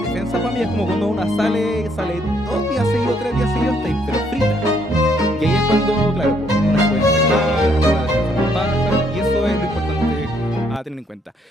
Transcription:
<<
  \new Staff \with { instrumentName = "Violin section" } { \time 2/4 \key des \major \tempo 4 = 112 f''8 ges''8 aes''8 bes''8 | c'''4 r4 | r4 aes''4 | bes''4 aes''8 ges''8 |
f''4 ees''4 | aes''8 f''8 ees''8 des''8 | \key ees \mixolydian ees''4 f''4 | g''4 ees''4~ |
ees''2 | g''4 bes''8 aes''8 | }
  \new Staff \with { instrumentName = "Violin section" } { \time 2/4 \key des \major r8 <bes' des''>8 r8 <bes' ees''>8 | r8 <aes' ees''>8 r8 <ges' aes' ees''>8 | aes'8 des''8 bes'8 aes'8 | ges'4 r8 bes'8 |
c''8 ees''8 c''8 bes'8 | aes'4 r4 | \key ees \mixolydian c''8 f''8 des''8 c''8 | bes'8 ees''8 c''8 g'8 |
aes'8 des''8 bes'8 aes'8 | g'4. r8 | }
  \new Staff \with { instrumentName = "French horn section" } { \time 2/4 \key des \major << { des'4 ees'4~ | ees'4. r8 | r8 f'8 r8 f'8 | r8 ees'8 r8 ees'8 |
r8 ees'8 r8 ees'8 | r8 des'8 r8 des'8 | \key ees \mixolydian r8 ees'8 r8 ees'8 | r8 ees'8 r8 ees'8 |
r8 ees'8 r8 des'8 | r8 ees'8 r8 ees'8 | } \\ { bes2 | aes4. r8 | r8 aes8 r8 aes8 | r8 bes8 r8 bes8 |
r8 aes8 r8 aes8 | r8 aes8 r8 aes8 | r8 aes8 r8 aes8 | r8 g8 r8 g8 |
r8 aes8 r8 aes8 | r8 bes8 r8 bes8 | } >> }
  \new Staff \with { instrumentName = "Viola section" } { \time 2/4 \key des \major r8 <f f'>8 r8 <ges ees'>8 | r8 <ees ees'>8 r8 <ees ees'>8 | r8 <aes f'>8 r8 <aes f'>8 | r8 <bes ees'>8 r8 <bes ees'>8 |
r8 <aes ees'>8 r8 <aes ees'>8 | r8 <aes des'>8 r8 <aes des'>8 | \key ees \mixolydian r8 <aes ees'>8 r8 <aes ees'>8 | r8 <g des'>8 r8 <g des'>8 |
r8 <aes c'>8 r8 <aes bes>8 | r8 <g bes>8 r8 <g bes>8 | }
  \new Staff \with { instrumentName = "Cello section" } { \clef bass \time 2/4 \key des \major bes,4 ges,4 | aes,4 ees,4 | des,4 aes,4 | des,4 des,4 |
aes,4 ees,4 | f,4 f,4 | \key ees \mixolydian aes,4 ees,4 | ees,4 bes,4 |
f,4 des,4 | ees,4 bes,4 | }
  \new Staff \with { instrumentName = "Double bass section" } { \clef bass \time 2/4 \key des \major bes,,4 ges,,4 | aes,,4 r4 | des,4 aes,,4 | des,4 des,4 |
aes,,4 ees,4 | f,,4 f,,4 | \key ees \mixolydian aes,,4 ees,4 | ees,4 bes,,4 |
f,,4 des,4 | ees,4 bes,,4 | }
>>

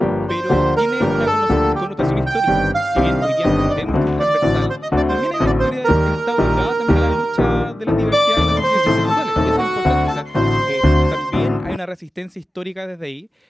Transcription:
<<
  \new Staff \with { instrumentName = "Violin" } { \time 4/4 \key d \phrygian \tempo 4 = 122 r1 | r1 | r1 | r1 |
r8 d'''4 c'''4 a''4 fis''8~ | fis''8 a''8 c'''2 r4 | }
  \new Staff \with { instrumentName = "Bandoneon" } { \time 4/4 \key d \phrygian r8 c''4 bes'4 a'4 g'8 | r8 g''4 f''4 ees''4 d''8 | r8 d''4 c''16 ees''16 d''16 c''8 ees''16 d''16 c''8 bes'16~ | bes'2. r4 |
r8 d''4 c''4 a'4 fis'8~ | fis'8 a'8 c''2 r4 | }
  \new Staff \with { instrumentName = "Upright piano" } { \clef bass \time 4/4 \key d \phrygian <g,, g, f bes d' g'>8 r8 <d, d f bes d' g'>8 r8 <g,, g, f bes d' g'>8 r8 <d, d f bes d' g'>8 r8 | <c, c ees c' d' g'>8 r8 <g,, g, ees c' d' g'>8 r8 <c, c ees c' d' g'>8 r8 <g,, g, ees c' d' g'>8 r32 b,,32 c,32 cis,32 | <d, d a c' fis'>8 r8 <a,, a, d a c' fis'>8 r8 <d, d a c' fis'>8 r8 <a,, a, d a c' fis'>8 r8 | <ees, ees g bes g'>8 r8 <bes,, bes, ees g bes g'>8 r8 <ees, ees g bes g'>8 r8 <bes,, bes, ees g bes g'>8 r8 |
<a,, a, ees a c' a'>8 r8 <ees,, ees, ees a c' a'>8 r8 <a,, a, ees a c' a'>8 r8 <ees,, ees, ees a c' a'>8 r8 | <d, d a c' fis'>8 r8 <a,, a, d a c' fis'>8 r8 <d, d a c' fis'>8 r8 <a,, a, d a c' fis'>8 r32 c,32 cis,32 r32 | }
  \new Staff \with { instrumentName = "Upright bass" } { \clef bass \time 4/4 \key d \phrygian g,,16. r8 r32 d,16. r8 r32 g,,16. r8 r32 d,16. r8 r32 | c,16. r8 r32 g,,16. r8 r32 c,16. r8 r32 g,,16. r16 b,,32 c,32 cis,32 | d,16. r8 r32 a,,16. r8 r32 d,16. r8 r32 a,,16. r8 r32 | ees,16. r8 r32 bes,,16. r8 r32 ees,16. r8 r32 bes,,16. r8 r32 |
a,,16. r8 r32 ees,16. r8 r32 a,,16. r8 r32 ees,16. r8 r32 | d,16. r8 r32 a,,16. r8 r32 d,16. r8 r32 a,,16. r16 c,32 cis,32 r32 | }
>>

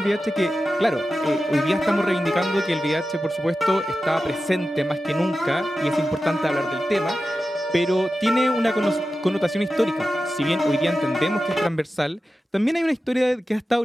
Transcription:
\new Staff \with { instrumentName = "Sitar" } { \time 4/4 \tempo 4 = 103 << { d''16 d''8 d''8 d''16 d''8 r16 d''8 d''8 d''16 d''8 | r16 d''16 d''16 d''16 d''8 d''8 r16 d''16 d''8 r16 d''8 d''16 | d''16 d''8 r8 d''16 d''8 r8. d''8 d''16 d''8 | r16 d''16 d''16 d''16 d''16 d''16 d''16 d''8 d''16 d''8 r16 d''16 d''16 d''16 |
d''16 d''8 d''8 d''16 d''8 r16 d''8 d''8 r16 d''8 | } \\ { r8 ees'8 f'8. ees'16 d'8 ees'8 f'8. gis'16 | bes'4. r8 a'8. f'16 d'4 | r8 ees'8 f'8. ees'16 d'8 ees'8 f'8. gis'16 | bes'4. r8 a'8. f'16 d'4 |
r8 ees'8 f'8. ees'16 d'8 ees'8 f'8. gis'16 | } >> }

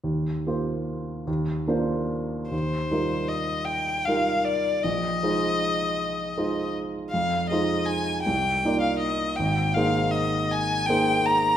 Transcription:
<<
  \new Staff \with { instrumentName = "Violin" } { \time 6/8 \key ees \major \tempo 4. = 52 r2. | c''4 ees''8 g''8 f''8 d''8 | ees''2~ ees''8 r8 | f''8 ees''8 aes''8 g''8. f''16 ees''8 |
g''8 f''8 ees''8 aes''8 g''8 bes''8 | }
  \new Staff \with { instrumentName = "Grand piano" } { \time 6/8 \key ees \major ees,8 <bes f' g' c''>4 ees,8 <bes d' f' c''>4 | ees,8 <g ees' f' bes'>4. <g ees' f' bes'>4 | bes,,8 <aes ees' f' c''>4. <aes ees' f' c''>4 | f,8 <aes ees' f' c''>4 c,8 <bes ees' f' d''>4 |
aes,,8 <bes ees' aes' c''>4. <bes ees' aes' c''>4 | }
>>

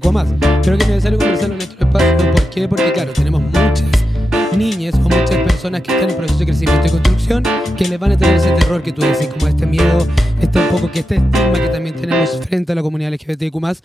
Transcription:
<<
  \new Staff \with { instrumentName = "Upright piano" } { \time 4/4 \key d \minor \tempo 4 = 77 r8 <f' a' d''>16 r8 <a' d''>16 <f' a' d''>16 r8. <e' g' c''>16 <e' g'>16 r8 <e' g' c''>16 r16 | r8 <f' a' d''>16 r8 <a' d''>16 <f' a' d''>16 r8. <e' g' c''>16 <e' g' c''>16 r16 <g' c''>16 <e' g' c''>16 r16 | r8 <f' a' d''>16 r8 <a' d''>16 <f' a' d''>16 r8. <e' g' c''>16 <e' g' c''>16 r8 <e' g' c''>16 r16 | r8 <f' a' d''>16 r8 <a' d''>16 <f' a' d''>16 r8. <e' g' c''>16 <e' g' c''>16 r16 <g' c''>16 <e' g' c''>16 r16 | }
  \new Staff \with { instrumentName = "Clean electric guitar" } { \time 4/4 \key d \minor r8 <d' f' a' d''>16 r8. <d' f' a' d''>16 r8. <c' e' g' c''>16 <c' e' g' c''>16 r8 <c' e' g' c''>16 r16 | r8 <d' f' a' d''>16 r8. <d' f' a' d''>16 r8. <c' e' g' c''>16 <c' e' g' c''>16 r8 <c' e' g' c''>16 r16 | r8 <d' f' a' d''>16 r8. <d' f' a' d''>16 r8. <c' e' g' c''>16 <c' e' g' c''>16 r8 <c' e' g' c''>16 r16 | r8 <d' f' a' d''>16 r8. <d' f' a' d''>16 r8. <c' e' g' c''>16 <c' e' g' c''>16 r8 <c' e' g' c''>16 r16 | }
  \new Staff \with { instrumentName = "Tonewheel organ" } { \clef bass \time 4/4 \key d \minor r16 <d, a,>16 <a d' f'>16 <d, a,>16 r16 <d, a,>16 <a d' f'>16 <d, a,>16 r16 c16 <g c' e'>16 c16 r16 c16 <g c' e'>16 c16 | r16 <d, a,>16 <a d' f'>16 <d, a,>16 r16 <d, a,>16 <a d' f'>16 <d, a,>16 r16 c16 <g c' e'>16 c16 r16 c16 <g c' e'>16 <c' e'>16 | r16 <d, a,>16 <a d' f'>16 <d, a,>16 r16 <d, a,>16 <a d' f'>16 <d, a,>16 r16 c16 <g c' e'>16 c16 r16 c16 <g c' e'>16 c16 | r16 <d, a,>16 <a d' f'>16 <d, a,>16 r16 <d, a,>16 <a d' f'>16 <d, a,>16 r16 c16 <g c' e'>16 c16 r16 c16 <g c' e'>16 c16 | }
  \new Staff \with { instrumentName = "Fingered electric bass" } { \clef bass \time 4/4 \key d \minor d,8 d,8 a,,8 r8. c,16 e,8 r4 | d,8 d,8 a,,8 r8. c,16 bes,,8 r4 | d,8 d,8 a,,8 r8. c,16 e,8 r4 | d,8 d,8 a,,8 r8. c,16 bes,,8 r4 | }
  \new DrumStaff \with { instrumentName = "Drums" } \drummode { \time 4/4 hh8 hh16 hh16 <hh ss>8 hh16 hh16 hh8 hh16 hh16 <hh bd ss>8 hh16 hh16 | hh8 hh16 hh16 <hh bd ss>8 hho16 hh16 hh8 hh16 hh16 <hh bd ss>8 hh16 hh16 | hh8 hh16 hh16 <hh bd ss>8 hh16 hh16 hh8 hh16 hh16 <hh bd ss>8 hh16 hh16 | hh8 hh16 hh16 <hh bd ss>8 hho16 hh16 hh8 hh16 hh16 r4 | }
>>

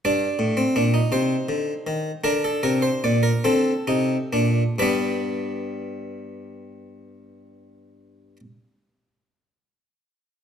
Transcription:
<<
  \new Staff \with { instrumentName = "Harpsichord" } { \time 6/8 \key d \phrygian \tempo 4. = 42 << { d''4. c''4. | bes'16 a'16 bes'16 c''16 d''16 bes'16 a'4. | <g b b'>2.~ | <g b b'>2. | } \\ { d'8. c'16 d'16 ees'4.~ ees'16 | d'4. c'8 ees'8 d'8 | d'2.~ | d'2. | } >> }
  \new Staff \with { instrumentName = "Harpsichord" } { \clef bass \time 6/8 \key d \phrygian g,8 a,8 bes,8 c8 d8 ees8 | d8 c8 bes,8 d8 c8 bes,8 | g,2.~ | g,2. | }
>>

